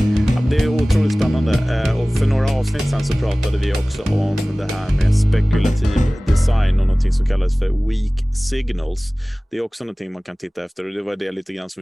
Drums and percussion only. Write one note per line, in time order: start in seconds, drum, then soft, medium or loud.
0.16 kick soft
0.16 ride soft
0.28 snare soft
0.28 ride medium
0.47 kick soft
0.59 hi-hat pedal soft
0.59 ride medium
0.78 kick soft
0.78 ride soft
0.90 hi-hat pedal medium
0.90 ride medium
1.10 ride soft
1.22 ride medium
1.53 hi-hat pedal medium
1.53 ride medium
1.85 ride medium
2.16 ride medium
2.47 hi-hat pedal medium
2.47 ride soft
2.67 ride soft
2.79 hi-hat pedal medium
2.79 ride medium
2.99 ride soft
3.11 ride medium
3.31 ride soft
3.43 hi-hat pedal medium
3.43 ride medium
3.63 ride soft
3.74 hi-hat pedal medium
3.74 ride medium
3.94 ride soft
4.06 ride medium
4.38 hi-hat pedal soft
4.38 ride medium
4.69 hi-hat pedal medium
4.69 ride medium
4.89 ride soft
5.01 ride soft
5.32 high tom soft
5.53 high tom medium
5.64 snare soft
5.64 hi-hat pedal medium
5.84 kick medium
5.84 crash medium
5.96 kick medium
5.96 snare medium
6.28 kick soft
6.28 crash soft